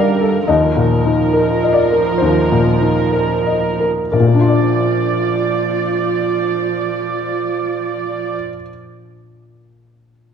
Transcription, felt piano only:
0.00 0.44 G2 soft
0.00 0.50 D3 soft
0.00 0.50 D4 soft
0.00 0.21 A4 soft
0.00 0.50 A#4 soft
0.00 0.50 D5 soft
0.00 0.48 D#5 medium
0.00 0.44 F5 medium
0.21 0.48 A4 soft
0.48 2.16 D#2 soft
0.48 1.62 D#5 soft
0.77 1.21 A#2 soft
1.06 1.50 D#4 soft
1.33 1.78 A#4 soft
1.63 2.09 D#5 soft
1.73 2.15 D5 soft
1.92 2.39 A#4 soft
2.18 4.11 D#2 soft
2.18 3.09 C5 soft
2.52 3.01 A#2 soft
2.82 3.33 D#4 soft
3.12 3.79 A#4 soft
3.47 4.00 D#5 soft
3.80 4.10 A#4 soft
4.12 8.34 A#1 soft
4.12 8.33 A#4 soft
4.20 8.41 A#2 soft
4.27 8.48 A#3 soft
4.34 8.55 D4 soft
4.41 8.62 F4 soft
4.48 8.69 D5 soft

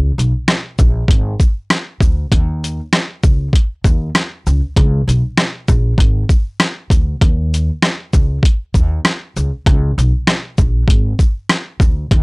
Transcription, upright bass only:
0.00 0.10 C#2 loud
0.18 0.30 B1 loud
0.79 1.02 A#1 medium
1.09 1.32 G#1 loud
2.01 2.24 D2 loud
2.32 2.79 D#2 loud
3.24 3.47 C#2 medium
3.85 4.08 D#2 loud
4.47 4.59 C#2 loud
4.77 5.00 C#2 loud
5.08 5.20 B1 loud
5.69 5.92 A#1 loud
5.98 6.22 G#1 medium
6.91 7.14 D2 loud
7.22 7.68 D#2 loud
8.14 8.37 C#2 medium
8.75 8.98 D#2 medium
9.36 9.49 C#2 loud
9.67 9.90 C#2 loud
9.98 10.10 B1 loud
10.59 10.82 A#1 loud
10.88 11.12 G#1 medium
11.80 12.04 D2 loud
12.11 12.22 D#2 loud

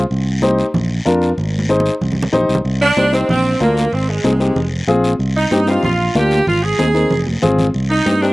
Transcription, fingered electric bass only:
0.11 0.62 C2 medium
0.74 1.00 A#1 medium
1.06 1.32 F2 loud
1.38 1.89 G#1 loud
2.01 2.27 C2 medium
2.33 2.48 A#1 medium
2.49 2.63 C2 medium
2.65 2.90 C2 medium
2.97 3.22 C2 medium
3.29 3.54 A#1 medium
3.61 3.86 D2 loud
3.93 4.18 G#1 medium
4.24 4.50 C2 medium
4.56 4.81 F1 medium
4.87 5.13 A#1 loud
5.19 5.45 C2 medium
5.51 5.77 G2 medium
5.83 6.09 A#1 medium
6.15 6.41 D2 loud
6.47 6.72 G#1 medium
6.79 7.04 D#2 medium
7.11 7.36 F1 medium
7.43 7.68 G#1 loud
7.75 8.00 C2 medium
8.06 8.32 G2 medium

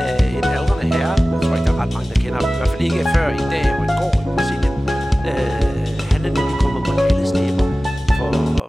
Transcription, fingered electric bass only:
0.00 0.17 B1 medium
0.19 0.42 B1 medium
0.44 0.67 C#2 medium
0.82 1.16 E2 medium
1.17 1.40 E2 medium
1.42 1.78 E2 medium
1.79 2.13 B1 medium
2.16 2.39 B1 medium
2.40 2.64 C#2 medium
2.79 3.13 E2 medium
3.14 3.38 C#2 medium
3.40 3.75 C#2 medium
3.78 4.12 G#1 medium
4.13 4.37 G#1 loud
4.38 4.61 B1 medium
4.77 5.10 C#2 medium
5.12 5.35 C#2 medium
5.37 5.72 C#2 medium
5.75 6.09 G#1 medium
6.11 6.34 G#1 loud
6.36 6.58 C#2 medium
6.60 6.82 B1 medium
6.86 7.07 G#1 medium
7.10 7.33 F#2 medium
7.34 7.69 F#2 medium
7.71 8.05 C#2 medium
8.09 8.31 C#2 medium
8.32 8.56 D#2 medium

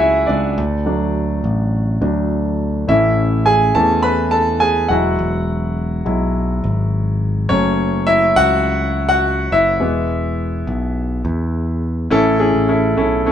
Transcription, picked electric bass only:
0.00 0.25 C#2 medium
0.29 0.56 C#2 medium
0.58 1.40 D2 loud
1.44 1.98 A1 medium
2.02 2.84 D2 medium
2.89 3.71 A1 loud
3.76 4.87 E2 medium
4.90 5.17 E1 medium
5.19 6.02 E1 loud
6.06 6.60 B1 medium
6.64 7.46 G#1 loud
7.50 8.33 F#1 loud
8.36 9.48 C#2 medium
9.52 9.81 F#1 medium
9.81 10.63 E1 loud
10.67 11.21 B1 medium
11.25 12.07 E2 medium
12.11 12.51 A1 loud
12.55 12.95 A1 medium
12.98 13.32 B1 medium

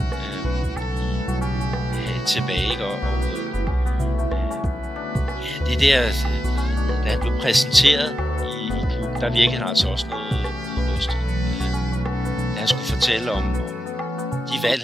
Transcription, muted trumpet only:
0.00 0.78 F#4 loud
0.76 1.40 A4 loud
1.41 2.07 G4 loud
2.05 2.71 F#4 loud
2.70 4.31 G4 loud
4.64 5.89 B4 loud
5.92 6.58 B4 loud
6.56 7.16 C#5 loud
7.16 7.22 C#5 medium
7.21 7.87 B4 loud
7.86 8.50 A4 loud
8.50 9.43 B4 medium
9.80 11.10 G4 loud
11.09 12.04 B4 loud
12.05 14.27 A4 loud

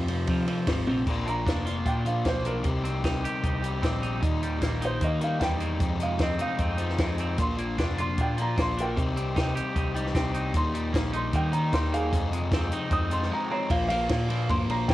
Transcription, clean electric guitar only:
0.08 0.27 F2 medium
0.08 0.28 C3 medium
0.08 0.29 F3 medium
0.28 0.45 F2 medium
0.28 0.46 C3 medium
0.28 0.47 F3 loud
0.47 0.66 F2 medium
0.47 0.66 C3 medium
0.47 0.66 F3 medium
0.67 0.85 F2 medium
0.67 0.86 C3 medium
0.67 0.86 F3 medium
0.87 1.05 F2 medium
0.87 1.05 C3 medium
0.87 1.05 F3 medium
1.06 2.05 A#2 medium
1.27 2.25 A#3 medium
1.47 1.84 D4 medium
1.66 2.65 F4 medium
1.86 2.45 D4 medium
2.05 2.65 F3 medium
2.25 2.67 A#3 medium
2.46 2.65 D4 medium
2.64 3.63 C3 medium
2.84 3.82 C4 medium
3.04 3.44 D#4 medium
3.24 4.23 G4 medium
3.44 4.02 D#4 medium
3.64 4.23 G3 medium
3.83 4.23 C4 medium
4.02 4.61 D#4 medium
4.21 5.21 D#2 medium
4.43 5.40 G3 medium
4.62 5.01 A#3 medium
4.82 5.81 D#4 medium
5.02 5.59 A#3 medium
5.21 5.80 D#3 medium
5.42 5.81 G3 medium
5.61 5.81 A#3 medium
5.81 6.80 F2 medium
6.02 6.98 G#3 medium
6.23 6.59 C4 medium
6.41 7.39 D#4 medium
6.60 7.19 C4 medium
6.78 7.38 F3 medium
6.99 7.39 G#3 medium
7.20 7.39 C4 medium
7.39 8.38 A#2 medium
7.59 8.57 A#3 medium
7.78 8.17 D4 medium
7.98 8.97 F4 medium
8.18 8.76 D4 medium
8.38 8.97 F3 medium
8.58 9.00 A#3 medium
8.77 8.97 D4 medium
8.97 9.96 C3 medium
9.16 10.14 C4 medium
9.36 9.75 D#4 medium
9.55 10.55 G4 medium
9.76 10.34 D#4 medium
9.95 10.55 G3 medium
10.15 10.55 C4 medium
10.34 10.92 D#4 medium
10.55 11.54 D#2 medium
10.74 11.72 G3 medium
10.93 11.33 A#3 medium
11.13 12.12 D#4 medium
11.34 11.91 A#3 medium
11.54 12.13 D#3 medium
11.74 12.13 G3 medium
11.92 12.13 A#3 medium
12.12 13.11 F2 medium
12.33 13.30 G#3 medium
12.54 12.91 C4 medium
12.73 13.71 D#4 medium
12.92 13.50 C4 medium
13.12 13.70 F3 medium
13.31 13.71 G#3 medium
13.51 13.71 C4 medium
13.70 13.89 A#2 medium
13.70 13.90 F3 loud
13.70 13.90 A#3 loud
13.90 14.09 A#2 medium
13.90 14.10 F3 medium
13.90 14.11 A#3 loud
14.10 14.29 A#2 medium
14.10 14.30 F3 medium
14.10 14.31 A#3 medium
14.31 14.49 A#2 medium
14.31 14.49 F3 medium
14.31 14.50 A#3 medium
14.50 14.69 A#2 medium
14.50 14.69 F3 loud
14.50 14.70 A#3 loud
14.70 14.88 A#2 medium
14.70 14.88 F3 medium
14.70 14.90 A#3 medium
14.89 14.93 A#2 medium
14.89 14.93 F3 medium
14.89 14.93 A#3 loud

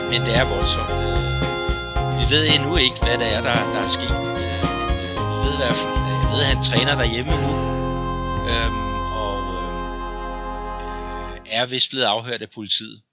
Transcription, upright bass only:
0.09 0.31 C2 loud
0.35 0.58 D#1 loud
0.62 0.85 E1 loud
0.88 1.11 F1 loud
1.16 1.38 C2 loud
1.55 muted upright bass stroke medium
1.69 1.92 A#1 medium
1.96 2.19 C2 loud
2.23 2.68 G#1 loud
2.76 2.99 A1 medium
3.02 3.25 A#1 loud
3.29 3.52 F2 loud
3.69 muted upright bass stroke medium
3.82 4.05 F2 medium
4.10 4.32 A#2 loud
4.36 4.59 F2 loud
4.63 4.86 A#1 medium
4.90 5.12 F2 medium
5.16 5.39 G#1 loud
5.44 5.66 D#2 loud
5.82 muted upright bass stroke soft
5.96 6.19 C2 medium
6.23 6.46 G#1 loud
6.50 6.96 C2 loud
7.03 7.26 E1 medium
7.30 11.32 F1 loud

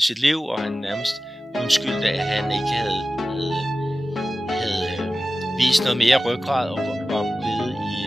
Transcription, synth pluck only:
0.57 1.48 G#3 medium
0.57 1.48 C#4 medium
0.57 1.48 E4 medium
0.57 1.48 G#4 loud
1.55 1.85 G#3 medium
1.55 1.85 C#4 medium
1.55 1.85 E4 medium
1.55 1.86 G#4 medium
1.88 2.01 G#3 medium
1.88 2.01 C#4 medium
1.88 2.01 E4 medium
1.88 2.01 G#4 loud
2.37 2.49 G#3 medium
2.37 2.49 C#4 medium
2.37 2.49 E4 medium
2.37 2.49 G#4 medium
3.18 4.09 A3 medium
3.18 4.09 C#4 medium
3.18 4.09 F#4 medium
3.18 4.09 A4 loud
4.16 4.46 A3 medium
4.16 4.46 C#4 medium
4.16 4.46 F#4 medium
4.16 4.46 A4 medium
4.48 4.61 A3 medium
4.48 4.62 C#4 medium
4.48 4.62 F#4 medium
4.48 4.62 A4 loud
4.98 5.10 A3 medium
4.98 5.10 C#4 medium
4.98 5.10 F#4 medium
4.98 5.10 A4 medium
5.79 6.69 G#3 medium
5.79 6.70 C4 medium
5.79 6.70 D#4 medium
5.79 6.70 G#4 medium
6.77 7.07 G#3 medium
6.77 7.07 C4 medium
6.77 7.07 D#4 medium
6.77 7.07 G#4 medium
7.09 7.22 G#3 medium
7.09 7.22 C4 medium
7.09 7.22 D#4 medium
7.09 7.23 G#4 loud
7.59 7.71 G#3 medium
7.59 7.71 C4 medium
7.59 7.71 D#4 medium
7.59 7.71 G#4 medium

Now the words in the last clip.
sit liv, og han nærmest undskyldte, at han ikke havde, havde, havde øh, vist noget mere ryggrad og var blevet i,